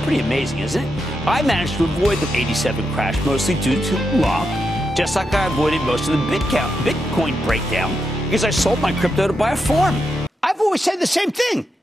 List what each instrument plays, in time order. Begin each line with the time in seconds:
Already playing: fingered electric bass D1, distorted electric guitar D2, synth drone D3 C4 A4, lead electric guitar D5
0.16 snare
0.95 fingered electric bass D#1, distorted electric guitar D#2, snare
1.23 high tom
1.51 fingered electric bass G1, distorted electric guitar G2, mid tom
1.79 floor tom
2.03 fingered electric bass D1, distorted electric guitar D2, synth drone D3 D4 A4, kick, crash
3.13 fingered electric bass G1, distorted electric guitar G2, kick, open hi-hat
3.71 lead electric guitar A4
3.97 lead electric guitar C5
4.23 fingered electric bass A1, distorted electric guitar A2, lead electric guitar F5, kick, snare, open hi-hat
4.52 lead electric guitar G5
4.78 fingered electric bass D1, distorted electric guitar D2
5.06 lead electric guitar A5
5.32 fingered electric bass D1, distorted electric guitar D2, lead electric guitar C6, kick, open hi-hat
5.88 lead electric guitar D6
6.41 fingered electric bass D#1, distorted electric guitar D#2, kick, open hi-hat
7.49 fingered electric bass D1, distorted electric guitar D2, kick, open hi-hat
8.57 fingered electric bass F1, distorted electric guitar F2, kick, snare, open hi-hat
9.10 fingered electric bass D1, distorted electric guitar D2
9.64 fingered electric bass D1, distorted electric guitar D2, kick, open hi-hat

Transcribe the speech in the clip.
Pretty amazing, isn't it? I managed to avoid the 87 crash mostly due to luck, just like I avoided most of the Bitcoin breakdown because I sold my crypto to buy a farm. I've always said the same thing.